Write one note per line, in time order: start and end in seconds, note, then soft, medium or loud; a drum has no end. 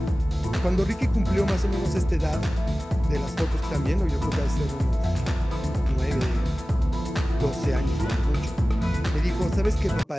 0.07 0.45 D2 loud
0.07 0.20 F3 medium
0.07 0.20 B3 medium
0.07 0.20 E4 loud
0.07 0.18 A4 loud
0.07 kick loud
0.07 shaker medium
0.20 0.30 B3 soft
0.20 0.31 E4 medium
0.20 0.31 A4 medium
0.20 closed hi-hat soft
0.20 shaker soft
0.30 0.43 F3 medium
0.30 0.44 B3 medium
0.30 0.43 E4 medium
0.30 0.42 A4 medium
0.30 open hi-hat loud
0.30 tambourine loud
0.43 0.52 A1 loud
0.43 0.64 B2 medium
0.43 0.65 F3 medium
0.43 0.65 A3 medium
0.43 0.54 B3 medium
0.43 0.65 E4 loud
0.43 0.54 E4 medium
0.43 0.55 A4 medium
0.43 closed hi-hat medium
0.43 shaker medium
0.54 0.67 F3 medium
0.54 0.67 B3 medium
0.54 0.67 E4 loud
0.54 0.65 A4 medium
0.54 kick loud
0.54 clap loud
0.54 shaker medium
0.67 0.81 B2 medium
0.67 0.81 F3 medium
0.67 0.81 A3 medium
0.67 0.92 B3 soft
0.67 0.90 E4 medium
0.67 0.81 E4 medium
0.67 0.89 A4 medium
0.67 closed hi-hat medium
0.67 shaker soft
0.78 0.88 D2 medium
0.78 open hi-hat loud
0.78 tambourine loud
0.90 1.15 B3 soft
0.90 1.14 E4 medium
0.90 1.13 A4 medium
0.90 closed hi-hat medium
0.90 tambourine soft
0.90 shaker medium
1.02 1.11 A1 medium
1.02 1.23 B2 loud
1.02 1.23 F3 medium
1.02 1.24 A3 medium
1.02 1.24 E4 loud
1.02 kick loud
1.02 tambourine soft
1.02 shaker medium
1.14 1.25 B3 medium
1.14 1.26 E4 medium
1.14 1.25 A4 medium
1.14 closed hi-hat soft
1.14 shaker soft
1.25 1.35 F2 medium
1.25 1.59 B2 medium
1.25 1.38 F3 medium
1.25 1.59 F3 medium
1.25 1.59 A3 medium
1.25 1.38 B3 medium
1.25 1.38 E4 medium
1.25 1.59 E4 medium
1.25 1.36 A4 medium
1.25 open hi-hat loud
1.25 tambourine medium
1.38 1.47 D2 medium
1.38 1.48 B3 soft
1.38 1.49 E4 medium
1.38 1.49 A4 medium
1.38 clap soft
1.38 closed hi-hat medium
1.38 tambourine soft
1.38 shaker medium
1.49 1.71 F3 medium
1.49 1.72 B3 medium
1.49 1.73 E4 medium
1.49 1.74 A4 loud
1.49 kick loud
1.49 clap loud
1.49 shaker medium
1.61 1.72 B2 medium
1.61 1.72 F3 medium
1.61 1.72 A3 medium
1.61 1.72 E4 medium
1.61 closed hi-hat soft
1.61 tambourine soft
1.61 shaker soft
1.72 1.95 B2 loud
1.72 1.95 F3 medium
1.72 1.96 F3 medium
1.72 1.96 A3 medium
1.72 1.96 B3 medium
1.72 1.96 E4 loud
1.72 1.96 E4 medium
1.72 1.97 A4 medium
1.72 open hi-hat loud
1.72 tambourine medium
1.85 1.94 D2 loud
1.85 closed hi-hat medium
1.85 tambourine soft
1.85 shaker medium
1.96 2.09 F3 loud
1.96 2.09 B3 medium
1.96 2.09 E4 medium
1.96 2.08 A4 loud
1.96 kick loud
1.96 tambourine medium
1.96 shaker medium
2.09 2.20 B3 soft
2.09 2.20 E4 medium
2.09 2.20 A4 medium
2.09 closed hi-hat soft
2.09 shaker soft
2.20 2.33 F3 medium
2.20 2.33 B3 medium
2.20 2.33 E4 medium
2.20 2.31 A4 medium
2.20 open hi-hat loud
2.20 tambourine medium
2.32 2.41 A1 loud
2.32 2.53 B2 medium
2.32 2.54 F3 medium
2.32 2.54 A3 medium
2.32 2.43 B3 soft
2.32 2.54 E4 loud
2.32 2.44 E4 medium
2.32 2.44 A4 medium
2.32 closed hi-hat medium
2.32 tambourine soft
2.32 shaker medium
2.44 2.56 F3 medium
2.44 2.57 B3 medium
2.44 2.56 E4 medium
2.44 2.55 A4 loud
2.44 kick loud
2.44 clap loud
2.44 shaker medium
2.56 2.70 B2 medium
2.56 2.70 F3 medium
2.56 2.70 A3 medium
2.56 2.81 B3 medium
2.56 2.70 E4 medium
2.56 2.80 E4 medium
2.56 2.78 A4 medium
2.56 closed hi-hat medium
2.56 shaker soft
2.67 2.77 D2 loud
2.67 open hi-hat loud
2.67 tambourine medium
2.79 3.04 B3 medium
2.79 3.03 E4 medium
2.79 3.02 A4 medium
2.79 closed hi-hat medium
2.79 tambourine soft
2.79 shaker medium
2.91 3.01 A1 medium
2.91 3.12 B2 loud
2.91 3.12 F3 medium
2.91 3.12 A3 medium
2.91 3.13 E4 loud
2.91 kick loud
2.91 tambourine medium
2.91 shaker medium
3.03 3.12 D2 medium
3.03 3.14 B3 medium
3.03 3.15 E4 medium
3.03 3.15 A4 medium
3.03 closed hi-hat medium
3.03 shaker soft
3.14 3.48 B2 medium
3.14 3.27 F3 medium
3.14 3.48 F3 medium
3.14 3.48 A3 medium
3.14 3.27 B3 medium
3.14 3.48 E4 medium
3.14 3.27 E4 medium
3.14 3.25 A4 medium
3.14 open hi-hat loud
3.14 tambourine medium
3.26 3.37 B3 soft
3.26 3.38 E4 medium
3.26 3.38 A4 medium
3.26 closed hi-hat medium
3.26 tambourine soft
3.26 shaker medium
3.38 3.60 F3 medium
3.38 3.61 B3 medium
3.38 3.62 E4 medium
3.38 3.63 A4 loud
3.38 kick loud
3.38 clap loud
3.38 shaker medium
3.50 3.60 B2 medium
3.50 3.60 F3 medium
3.50 3.60 A3 medium
3.50 3.61 E4 medium
3.50 closed hi-hat soft
3.50 tambourine soft
3.50 shaker soft
3.61 3.84 B2 loud
3.61 3.84 F3 medium
3.61 3.84 A3 medium
3.61 3.84 B3 medium
3.61 3.85 E4 loud
3.61 3.85 E4 medium
3.61 3.85 A4 medium
3.61 open hi-hat loud
3.61 tambourine medium
3.73 3.83 D2 medium
3.73 closed hi-hat medium
3.73 tambourine soft
3.73 shaker medium
3.85 4.07 F3 medium
3.85 4.08 B3 medium
3.85 4.09 E4 medium
3.85 4.10 A4 loud
3.85 kick loud
3.85 tambourine medium
3.85 shaker medium
3.98 closed hi-hat soft
3.98 shaker soft
4.08 4.21 F3 medium
4.08 4.22 B3 medium
4.08 4.21 E4 medium
4.08 4.20 A4 medium
4.08 open hi-hat loud
4.08 tambourine medium
4.21 4.30 A1 loud
4.21 4.42 D3 loud
4.21 4.42 F3 medium
4.21 4.42 B3 medium
4.21 4.32 B3 medium
4.21 4.43 E4 loud
4.21 4.33 E4 medium
4.21 4.33 A4 medium
4.21 closed hi-hat medium
4.21 tambourine soft
4.21 shaker medium
4.32 4.45 F3 medium
4.32 4.46 B3 medium
4.32 4.45 E4 medium
4.32 4.43 A4 loud
4.32 kick loud
4.32 clap loud
4.32 shaker medium
4.44 4.59 D3 medium
4.44 4.59 F3 medium
4.44 4.59 B3 medium
4.44 4.69 B3 soft
4.44 4.59 E4 medium
4.44 4.68 E4 medium
4.44 4.67 A4 medium
4.44 closed hi-hat medium
4.44 shaker soft
4.55 4.66 D2 loud
4.55 open hi-hat loud
4.55 tambourine loud
4.68 4.93 B3 medium
4.68 4.92 E4 medium
4.68 4.91 A4 medium
4.68 closed hi-hat medium
4.68 tambourine soft
4.68 shaker medium
4.80 4.90 A1 medium
4.80 5.01 D3 loud
4.80 5.01 F3 medium
4.80 5.01 B3 medium
4.80 5.01 E4 loud
4.80 kick loud
4.80 shaker medium
4.92 5.03 B3 medium
4.92 5.03 E4 medium
4.92 5.04 A4 medium
4.92 closed hi-hat medium
4.92 shaker soft
5.03 5.13 F2 medium
5.03 5.37 D3 medium
5.03 5.16 F3 medium
5.03 5.37 F3 medium
5.03 5.37 B3 medium
5.03 5.16 B3 medium
5.03 5.37 E4 medium
5.03 5.16 E4 medium
5.03 5.14 A4 medium
5.03 open hi-hat loud
5.03 tambourine medium
5.16 5.25 B1 medium
5.16 5.26 B3 medium
5.16 5.27 E4 medium
5.16 5.27 A4 medium
5.16 clap soft
5.16 closed hi-hat medium
5.16 tambourine soft
5.16 shaker medium
5.27 5.49 F3 medium
5.27 5.50 B3 medium
5.27 5.51 E4 medium
5.27 5.52 A4 loud
5.27 kick loud
5.27 clap loud
5.27 shaker medium
5.39 5.49 D3 medium
5.39 5.49 F3 medium
5.39 5.49 B3 medium
5.39 5.50 E4 medium
5.39 closed hi-hat soft
5.39 tambourine soft
5.39 shaker soft
5.50 5.73 D3 loud
5.50 5.73 F3 medium
5.50 5.73 B3 medium
5.50 5.74 B3 medium
5.50 5.73 E4 loud
5.50 5.74 E4 medium
5.50 5.75 A4 medium
5.50 open hi-hat loud
5.50 tambourine medium
5.63 5.72 D2 loud
5.63 closed hi-hat medium
5.63 tambourine soft
5.63 shaker medium
5.74 6.12 D2 loud
5.74 5.97 F3 medium
5.74 5.97 B3 medium
5.74 5.98 E4 loud
5.74 5.99 A4 loud
5.74 kick loud
5.74 tambourine soft
5.74 shaker medium
5.87 clap soft
5.87 closed hi-hat soft
5.87 tambourine soft
5.87 shaker soft
5.98 6.11 F3 medium
5.98 6.11 B3 medium
5.98 6.10 E4 medium
5.98 6.09 A4 medium
5.98 open hi-hat loud
5.98 tambourine medium
6.10 6.19 A1 loud
6.10 6.31 D3 medium
6.10 6.31 F3 medium
6.10 6.31 B3 medium
6.10 6.21 B3 medium
6.10 6.32 E4 loud
6.10 6.22 E4 medium
6.10 6.22 A4 medium
6.10 closed hi-hat medium
6.10 tambourine soft
6.10 shaker medium
6.21 6.34 F3 medium
6.21 6.35 B3 medium
6.21 6.34 E4 medium
6.21 6.33 A4 loud
6.21 kick loud
6.21 clap loud
6.21 shaker medium
6.34 6.48 D3 medium
6.34 6.48 F3 medium
6.34 6.48 B3 medium
6.34 6.59 B3 medium
6.34 6.48 E4 medium
6.34 6.58 E4 medium
6.34 6.56 A4 medium
6.34 closed hi-hat medium
6.34 tambourine soft
6.34 shaker soft
6.45 6.55 D2 loud
6.45 open hi-hat loud
6.45 tambourine medium
6.57 6.82 B3 medium
6.57 6.81 E4 medium
6.57 6.80 A4 medium
6.57 closed hi-hat medium
6.57 tambourine soft
6.57 shaker medium
6.69 6.79 A1 loud
6.69 6.90 D3 loud
6.69 6.90 F3 medium
6.69 6.90 B3 medium
6.69 6.91 E4 loud
6.69 kick loud
6.69 tambourine soft
6.69 shaker medium
6.81 6.90 D2 medium
6.81 6.92 B3 medium
6.81 6.93 E4 medium
6.81 6.92 A4 medium
6.81 closed hi-hat medium
6.81 tambourine soft
6.81 shaker soft
6.92 7.26 D3 medium
6.92 7.05 F3 medium
6.92 7.26 F3 medium
6.92 7.26 B3 medium
6.92 7.05 B3 medium
6.92 7.26 E4 medium
6.92 7.05 E4 medium
6.92 7.04 A4 medium
6.92 open hi-hat loud
6.92 tambourine medium
7.05 7.16 B3 soft
7.05 7.16 E4 medium
7.05 7.16 A4 medium
7.05 closed hi-hat medium
7.05 tambourine soft
7.05 shaker medium
7.16 7.38 F3 medium
7.16 7.39 B3 medium
7.16 7.40 E4 loud
7.16 7.41 A4 loud
7.16 kick loud
7.16 clap loud
7.16 shaker medium
7.28 7.38 D3 medium
7.28 7.38 F3 medium
7.28 7.39 B3 medium
7.28 7.39 E4 medium
7.28 closed hi-hat soft
7.28 tambourine soft
7.28 shaker soft
7.39 7.50 B2 loud
7.39 7.62 D3 loud
7.39 7.62 F3 medium
7.39 7.63 B3 medium
7.39 7.63 E4 loud
7.39 7.63 E4 medium
7.39 7.64 A4 medium
7.39 open hi-hat loud
7.39 tambourine medium
7.52 closed hi-hat medium
7.52 tambourine soft
7.52 shaker medium
7.63 8.01 D2 loud
7.63 7.95 B2 loud
7.63 8.00 F3 medium
7.63 7.95 F3 medium
7.63 7.95 A3 medium
7.63 8.00 B3 medium
7.63 7.95 E4 loud
7.63 7.99 E4 loud
7.63 7.98 A4 loud
7.63 kick loud
7.63 crash loud
7.63 impact medium
7.63 shaker medium
7.76 cross-stick medium
7.76 closed hi-hat soft
7.76 shaker soft
7.87 open hi-hat loud
7.99 8.08 A1 loud
7.99 8.20 B2 medium
7.99 8.20 F3 medium
7.99 8.20 A3 medium
7.99 8.10 B3 medium
7.99 8.21 E4 loud
7.99 8.10 E4 medium
7.99 8.11 A4 medium
7.99 8.15 B4 medium
7.99 closed hi-hat medium
7.99 shaker medium
8.10 8.32 F3 medium
8.10 8.33 B3 medium
8.10 8.34 E4 medium
8.10 8.35 A4 loud
8.10 kick loud
8.10 clap loud
8.10 shaker medium
8.23 8.37 B2 medium
8.23 8.37 F3 medium
8.23 8.37 A3 medium
8.23 8.37 E4 medium
8.23 closed hi-hat medium
8.23 shaker soft
8.34 8.44 D2 loud
8.34 8.70 F3 medium
8.34 8.71 B3 medium
8.34 8.70 E4 medium
8.34 8.69 A4 medium
8.34 cross-stick medium
8.34 open hi-hat loud
8.47 closed hi-hat medium
8.47 shaker medium
8.58 8.68 A1 medium
8.58 8.79 B2 loud
8.58 8.79 F3 medium
8.58 8.79 A3 medium
8.58 8.79 E4 loud
8.58 kick loud
8.58 shaker medium
8.70 8.81 B3 soft
8.70 8.81 E4 medium
8.70 8.81 A4 medium
8.70 cross-stick medium
8.70 closed hi-hat medium
8.70 shaker soft
8.81 8.91 F2 medium
8.81 9.15 B2 medium
8.81 8.94 F3 medium
8.81 9.15 F3 medium
8.81 9.15 A3 medium
8.81 8.94 B3 medium
8.81 9.15 E4 medium
8.81 8.94 E4 medium
8.81 8.92 A4 medium
8.81 8.98 B4 medium
8.81 open hi-hat loud
8.93 9.03 D2 medium
8.93 9.04 B3 soft
8.93 9.05 E4 medium
8.93 9.05 A4 medium
8.93 closed hi-hat medium
8.93 shaker medium
9.05 9.18 F3 medium
9.05 9.18 B3 medium
9.05 9.17 E4 loud
9.05 9.16 A4 loud
9.05 kick loud
9.05 clap loud
9.05 shaker medium
9.17 9.27 B2 medium
9.17 9.27 F3 medium
9.17 9.28 A3 medium
9.17 9.28 B3 medium
9.17 9.28 E4 medium
9.17 9.29 E4 medium
9.17 9.29 A4 medium
9.17 closed hi-hat soft
9.17 shaker soft
9.28 9.51 B2 loud
9.28 9.51 F3 medium
9.28 9.52 A3 medium
9.28 9.51 B3 medium
9.28 9.52 E4 loud
9.28 9.52 E4 medium
9.28 9.53 A4 medium
9.28 open hi-hat loud
9.41 9.50 D2 loud
9.41 closed hi-hat medium
9.41 shaker medium
9.52 9.90 D2 loud
9.52 9.88 F3 medium
9.52 9.89 B3 loud
9.52 9.88 E4 loud
9.52 9.87 A4 loud
9.52 kick loud
9.52 shaker medium
9.65 cross-stick medium
9.65 closed hi-hat soft
9.65 shaker soft
9.76 open hi-hat loud
9.88 9.97 A1 loud
9.88 10.03 B2 medium
9.88 10.03 F3 medium
9.88 10.03 A3 medium
9.88 9.99 B3 medium
9.88 10.03 E4 loud
9.88 10.00 E4 medium
9.88 10.00 A4 medium
9.88 10.03 B4 loud
9.88 closed hi-hat medium
9.88 shaker medium
10.00 kick loud